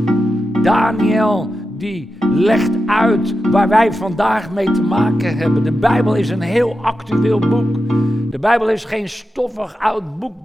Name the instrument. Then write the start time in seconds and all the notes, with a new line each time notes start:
marimba
0.08 G3 A#3 D4 F4
0.55 G3 A#3 D4 F4
0.99 G3 A#3 D4 F4
2.22 G3 A#3 D4 F4
2.52 G3 A#3 D4 F4
3.00 G3 A#3 D4 F4
3.44 G3 A#3 D4 F4
4.67 G3 A#3 D4 F4
4.97 A#2 A3 C4 D4 F4
5.45 A#2 A3 C4 D4 F4
5.89 A#2 A3 C4 D4 F4
7.12 A#2 A3 C4 D4 F4
7.42 A#2 A3 C4 D4 F4
7.90 A#2 A3 C4 D4 F4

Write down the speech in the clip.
Daniel die legt uit waar wij vandaag mee te maken hebben. De Bijbel is een heel actueel boek. De Bijbel is geen stoffig oud boek.